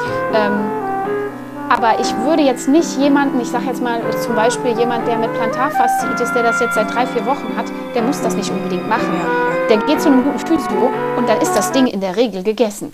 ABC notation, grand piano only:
X:1
M:4/4
L:1/8
Q:1/4=121
K:G
V:1 name="Grand piano" clef=bass
E,,,4 B,,,4 | A,,,4 E,,4 | =F,,,4 C,,4 | _B,,,4 =F,,4 |
D,,4 A,,,4 | G,,,4 D,,4 |]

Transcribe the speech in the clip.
Ähm, aber ich würde jetzt nicht jemanden, ich sage jetzt mal zum Beispiel jemand, der mit Plantarfasziitis, der das jetzt seit drei, vier Wochen hat, der muss das nicht unbedingt machen. Ja, ja. Der geht zu einem guten Physio und dann ist das Ding in der Regel gegessen.